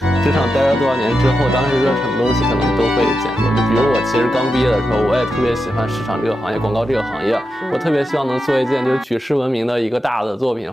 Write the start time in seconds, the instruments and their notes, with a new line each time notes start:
Already playing: double bass section F#1, cello section F#2, french horn section A#3 E4, clarinet E4, oboe F#4, violin section F#5, flute A#5
0.15 violin section E5
0.34 viola section E3 A#3, violin section C#4 F#4 D5
0.53 violin section C#5
0.72 viola section E3 A#3, french horn section A#3 E4, violin section C#4 F#4 F#5, clarinet E4, oboe F#4, flute A#5
0.91 french horn section G3, violin section E5
1.09 double bass section B1, cello section B2, french horn section F#3 D4, clarinet D4, oboe F#4, violin section D5, flute B5
1.30 violin section F#5
1.47 viola section F#3 B3, violin section D4 F#4 E5
1.67 violin section D5
1.85 french horn section F#3 D4, viola section F#3 B3, violin section D4 F#4 B4, clarinet D4, oboe F#4, flute B5
2.23 double bass section B1, cello section B2, french horn section G3 D4, clarinet D4, oboe G4, flute B5, violin section B5
2.42 violin section A5
2.61 viola section G3 B3, violin section D4 B4 G5
2.80 violin section F#5
2.99 viola section G3 B3, violin section D4 B4 A5
3.18 violin section G5
3.37 double bass section A1, timpani A2, cello section A2, french horn section E3 C#4, clarinet E4, oboe A4, violin section A5, flute C#6
3.56 violin section G5
3.75 viola section E3 E4, violin section E4 C#5 F#5
3.94 violin section E5
4.13 viola section E3 E4, violin section E4 C#5 A5
4.33 violin section F#5
4.52 double bass section B1, cello section B2, french horn section F#3 D4, clarinet F#4, oboe B4, violin section G5, flute D6
4.71 violin section F#5
4.91 viola section F#3 B3, violin section D4 B4 E5
5.12 violin section D5
5.31 double bass section E1, cello section E2, viola section E3 B3, french horn section G#3 D4, violin section D4 G#4 C#5, clarinet E4, oboe G#4
5.51 violin section B4
5.70 double bass section A1, timpani A2, cello section A2, french horn section F#3 D4, clarinet F#4, oboe A4, violin section B4
6.13 french horn section F#3 D4, viola section F#3 D4, violin section D4 A4
6.53 double bass section A1, cello section A2, viola section E3 C#4, french horn section E3 C#4, clarinet E4, violin section E4 A4, flute C#6
6.93 clarinet D4, oboe B4, flute F#5
7.13 oboe A4
7.32 clarinet E4, oboe G4, flute A5
7.51 oboe F#4
7.70 clarinet D4, oboe A4, flute F#5
7.89 oboe F#4
8.08 clarinet C#4, oboe E4, flute A#5
8.28 oboe G4
8.46 clarinet D4, oboe F#4, flute A5
8.66 oboe E4
8.84 clarinet A#3, oboe C#4, flute G5